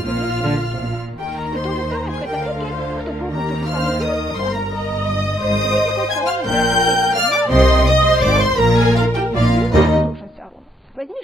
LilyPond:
<<
  \new Staff \with { instrumentName = "Violin section" } { \time 3/4 \key ees \major \tempo 4 = 168 f'''2~ f'''8 r8 | g''8 bes''8 c'''4 bes''8 aes''8 | g''8 f''2 r8 | bes''4 f'''4 ees'''4 |
c'''8 bes''4. ees'''4 | ees'''2 aes'''8 f'''8 | g'''2 f'''8 d'''8 | c'''4 ees'''8 c'''8 d'''8 c'''8 |
bes''8 aes''8 f''8 g''8 f''4 | ees''8 r2 r8 | }
  \new Staff \with { instrumentName = "Viola section" } { \time 3/4 \key ees \major f'2~ f'8 r8 | bes'4 c''2 | bes'4 c''4 bes'4 | g'4 c''4 bes'4~ |
bes'4 ees''2 | c''2 c''4 | bes'2 d''4 | ees''4 ees''4 c''4 |
bes'2 d''8 r8 | <g bes>8 r2 r8 | }
  \new Staff \with { instrumentName = "Violin section" } { \time 3/4 \key ees \major f''2~ f''8 r8 | g'8 bes'8 c''4 bes'8 aes'8 | g'8 f'2 r8 | bes'4 f''4 ees''4 |
c''8 bes'4. ees''4 | ees''2 aes''8 f''8 | g''2 f''8 d''8 | c''4 ees''8 c''8 d''8 c''8 |
bes'8 aes'8 f'8 g'8 f'4 | ees'8 r2 r8 | }
  \new Staff \with { instrumentName = "Cello section" } { \clef bass \time 3/4 \key ees \major bes,4 d8. c16 bes,4 | ees2. | d2. | ees2. |
g,2. | aes,4 r2 | bes,4 r2 | c4 r4 aes,4 |
bes,4 r4 bes,4 | ees,8 r2 r8 | }
  \new Staff \with { instrumentName = "Double bass section" } { \clef bass \time 3/4 \key ees \major bes,,2 bes,,8 r8 | ees,2. | d,2. | ees,2. |
g,,2. | aes,,4 r2 | bes,,4 r2 | c,4 r4 aes,,4 |
bes,,4 r4 bes,,4 | ees,8 r2 r8 | }
>>